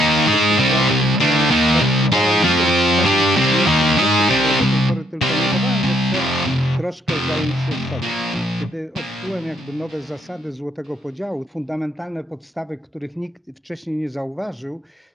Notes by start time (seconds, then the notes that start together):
Already playing: D#3 A#3 D#4
0.27 G#3 D#4 G#4
0.58 C3 G3 C4
0.89 C3 G3
1.20 D3 A3 D4
1.50 D#3 A#3 D#4
1.81 C3 G3
2.12 G#3 D#4 G#4
2.42 F3 C4 F4
3.04 G3 D4 G4
3.36 C3 G3 C4
3.67 D#3 A#3 D#4
3.98 G#3 D#4 G#4
4.29 C3 G3 C4
4.61 C3 G3
5.21 C3 G3 C4
5.52 C3 G3
5.83 C3 G3
6.14 F2 C3 F3
6.45 F2 C3
7.08 F2 C3 F3
7.40 F2 C3
7.71 F2 C3
8.02 A#2 F3 A#3
8.34 A#2 F3
8.96 A#2 F3 A#3
9.26 A#2 F3
9.57 A#2 F3
9.89 D#3 A#3 D#4
10.22 D#3 A#3
10.85 D#3 A#3 D#4
11.15 D#3 A#3
11.48 D#3 A#3